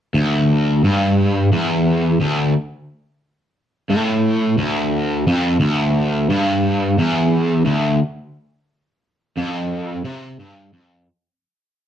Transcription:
overdriven electric guitar
0.14 D2
0.84 G2
1.52 E2
2.20 D2
3.90 A2
4.58 D2
5.27 F2
5.60 D2
6.30 G2
6.98 E2
7.65 D2
9.38 F2
10.05 C3
10.39 G2
10.73 F2

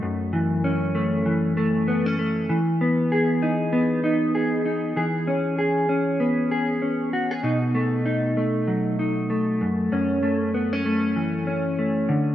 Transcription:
clean electric guitar
Already playing: F#3 A3
0.02 F#2
0.33 E3
0.64 C#4
0.95 A3
1.26 E3
1.57 A3
1.88 B3
2.06 C#4
2.19 A3
2.50 E3
2.81 B3
3.12 G#4
3.42 D#4
3.73 B3
4.04 D#4
4.35 G#4
4.65 D#4
4.96 E3 G#4
5.27 C#4
5.58 G#4
5.89 C#4
6.20 B3
6.51 G#4
6.82 C#4
7.13 F#4
7.31 G#4
7.43 B2 D#4
7.75 A3
8.05 D#4
8.37 A3
8.67 F#3
8.99 D#4
9.30 A3
9.61 F#2
9.92 F#2 C#4
10.23 A3
10.54 B3
10.73 C#4
10.86 A3
11.16 E3
11.47 C#4
11.79 A3
12.09 D3

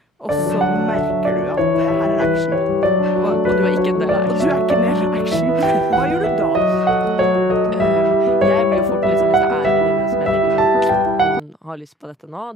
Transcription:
grand piano
0.29 D3 D5
0.46 F#3
0.61 F#4 F#5
0.78 D4
0.93 D3 E5
1.10 F#3
1.25 F#4 D5
1.42 D4
1.57 E3 C#5
1.74 E4
1.88 G4 E5
2.05 G3
2.20 E3 B4
2.37 E4
2.52 G4 C#5
2.69 G3
2.83 F#3 D5
3.00 D4
3.15 F#4
3.30 A3
3.45 F#3 B4
3.62 D4
3.77 F#4 C#5
3.95 A3
4.09 F#3 D5
4.26 D4
4.40 F#4 E5
4.56 A3
4.70 F#3 D5
4.87 D4
5.02 F#4
5.17 A3
5.32 E3 E5
5.48 B3
5.63 G4 G5
5.78 E4
5.93 E3 F#5
6.10 B3
6.24 G4 E5
6.41 E4
6.55 F#3 D#5
6.72 F#4
6.87 A4 F#5
7.04 A3
7.19 F#3 C#5
7.35 F#4
7.50 A4 D#5
7.66 A3
7.80 G3 E5
7.96 E4
8.11 G4
8.27 B3
8.41 G3 C#5
8.58 E4
8.72 G4 D5
8.89 B3
9.03 G3 E5
9.20 E4
9.34 G4 F#5
9.51 B3
9.65 G3 E5
9.80 E4
10.12 B3
10.26 G3 E5
10.43 E4
10.58 G4 A5
10.75 B3
10.89 G3 G5
11.06 E4
11.19 G4 F#5

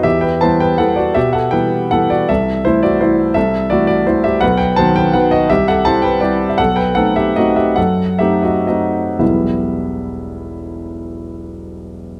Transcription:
grand piano
0.03 E2 G4 E5
0.21 B4 G5
0.41 E3 G3 B3 C5 A5
0.60 B4 G5
0.78 E3 G3 B3 A4 F#5
0.96 F#4 D5
1.14 B2 G4 E5
1.33 A4 F#5
1.51 E3 G3 B3 B4 G5
1.91 E3 G3 B3 A4 F#5
2.10 F#4 D5
2.29 C2 A4 E5
2.65 E3 A3 E4 C5
2.83 F#4 D5
3.01 E3 A3 E4 C5
3.34 C2 A4 E5
3.70 E3 A3 E4 F#4 D5
3.87 F#4 D5
4.07 E3 A3 E4 C5
4.24 G4 E5
4.41 B1 B4 F#5
4.57 B4 G5
4.76 D#3 F#3 B3 C5 A5
4.96 B4 G5
5.13 D#3 F#3 B3 B4 F#5
5.31 F#4 D#5
5.50 C2 G4 E5
5.68 A4 F#5
5.85 G3 C4 E4 C5 A5
6.02 B4 G5
6.20 G3 C4 E4 G4 D5
6.49 E5
6.58 B1 A4 F#5
6.76 B4 G5
6.95 A3 C4 D#4 A4 F#5
7.16 G4 E5
7.36 A3 C4 D#4 F#4 D#5
7.56 G4 E5
7.76 F#2 A4 F#5
8.19 A3 C4 D#4 G4 E5
8.43 F#4 D#5
8.67 A3 C4 D#4 F#4 D#5
9.19 E1 B1 E3 G3 B3 E4 E5

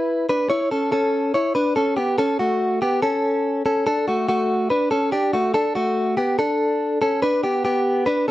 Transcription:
clean electric guitar
Already playing: E4 B4
0.29 D4 B4
0.50 E4 C#5
0.71 C#4 A4
0.92 C#4 A4
1.34 E4 C#5
1.55 D4 B4
1.76 C#4 A4
1.97 B3 G4
2.18 C#4 A4
2.39 A3 F#4
2.82 B3 G4
3.02 C#4 A4
3.66 C#4 A4
3.87 D4 A4
4.08 A3 F#4
4.29 A3 F#4
4.70 D4 B4
4.91 C#4 A4
5.12 D4 G4
5.33 A3 F#4
5.54 D4 A4
5.75 A3 F#4
6.17 B3 G4
6.39 D4 A4
7.02 C#4 A4
7.22 D4 B4
7.44 B3 G4
7.65 B3 G4
8.06 D4 B4

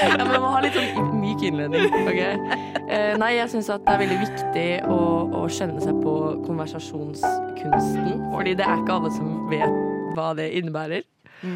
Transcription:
felt piano
Already playing: G5
0.00 G2 G4
0.96 D3 B4 B5
1.92 G3 B3 F#4 A4 A5
3.87 C2 G4 G5
4.83 G2 E4 E5
5.81 G3 D4 E4
7.23 F#4 F#5
7.72 D2 G4 G5
8.65 A2 B4 B5
9.61 G3 D4 G4 A4 A5

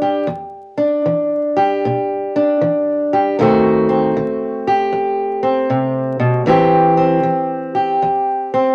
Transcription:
steel-string acoustic guitar
Already playing: E3 D4
0.02 G4
0.27 E2
0.78 D4
1.06 E3
1.57 G4
1.85 B2
2.36 D4
2.61 E3
3.13 G4
3.39 B2 D#3 A3 C4 F#4
3.89 C4
4.17 D#3
4.67 G4
4.92 F#2
5.43 C4
5.70 C3
6.20 B2
6.46 A2 E3 C4 G4
6.97 C4
7.23 E3
7.75 G4
8.02 E2
8.54 C4

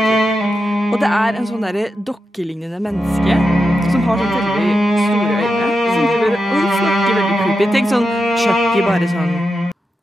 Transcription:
cello
Already playing: A3
0.41 G#3
2.90 C#2 F3
4.16 G3
4.58 G#3
5.43 A#3
6.28 G3
7.56 G#3
8.01 A#3
8.86 F3

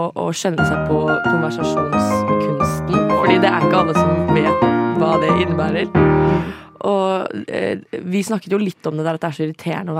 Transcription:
grand piano
0.58 D#2 G3 F5 F6
0.74 D#5 D#6
0.91 D#3 A#3 G4
1.08 F5 F6
1.24 A#2 F5 A#5 F6
1.60 D#3 A#3 G4 D#5 D#6
1.77 D5 D6
1.93 G#2 C4 D#5 D#6
2.11 C5 C6
2.28 D#3 G#3 G#4 C5 C6
2.60 D#2 D5 D6
2.93 D#3 G#3 G#4 D#5 D#6
3.10 C5 C6
3.26 A#2 D#4 A#4 F5 A#5
3.61 D#3 G#3 F4 C5 C6
3.78 D5 D6
3.95 F2 D#5 A#5 D#6
4.28 D#3 G#3 F4 A#4 A#5
4.46 C5 C6
4.62 A#2 D4 A#4 F5 A#5
4.96 F3 G#3 F4
5.12 C5 C6
5.29 F2 D5 A#5 D6
5.62 F3 G#3 F4
5.95 D#2 A#2 G3 A#3 D#4 G4 D#6

